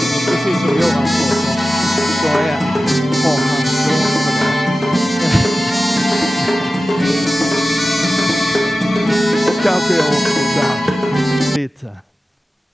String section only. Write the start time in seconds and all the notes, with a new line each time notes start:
Already playing: B3 A4 E5 C#6 D6
0.79 F#3 G#5 B5
2.86 A3 A4 D5 G5 C6
4.93 G3 A#3 F5 A5
7.00 A3 E5 C#6 D6
9.07 G#5 B5
11.14 A4 D5 G5 C6